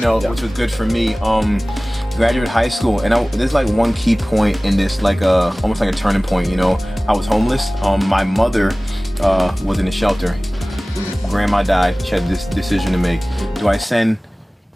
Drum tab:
CC |--------------------------------|--------------------------------|--------------------------------|--------------------------------|
HH |x---x---x---x---x---x---x---x---|x---x---x---x---x---x---x---x---|x---x---x---x---x---x---x---x---|x---x---x---x---x---x---x---x-xx|
SH |----x-------x-------x-------x---|----x-------x-------x-------x---|----x-------x-------x-------x---|----x-------x---x---x-------x---|
SD |--------o-o-------o-----o-o-----|--------o-o-------o-----o---o---|--------o-o-------o-----o-o-----|--------o-o-------o-----o---o-oo|
BD |o-------------------o-----o-----|o-------------------------o-----|o-------------------o-----o-----|o-------------------------o-----|

CC |--------------------------------|--------------------------------|--------------------------------|--------------------------------|
HH |x---x---x---x---x---x---x---x---|x---x---x---x---x---x---x---x---|x---x---x---x---x---x---x---x---|x---x---x---x---x---x-x-x-x-x-x-|
SH |----x-------x-------x-------x---|----x-------x-------x-------x---|----x-------x-------x-------x---|----x-------x---x---x-------x-x-|
SD |--------o-o-------o-----o-o-----|--------o-o-------o-----o---o---|--------o-o-------o-o-o-o-o---o-|------o-o-o-------o-o-o-o-o-o-o-|
BD |o-------------------o-----o-----|o-------------------------o-----|o-------------------o-----o-----|o-------------------o-----o-----|

CC |x-------------------------------|--------------------------------|
HH |x---x---x---x---x---x---x---x---|x---x---x---x---x---x---x---x---|
SH |----x-------x-------x-------x---|----x-------x-------x-------x---|
SD |--------o-o-------o-----o-o-----|--------o-o-------o-----o---o---|
BD |o-------------------o-----o-----|o-------------------------o-----|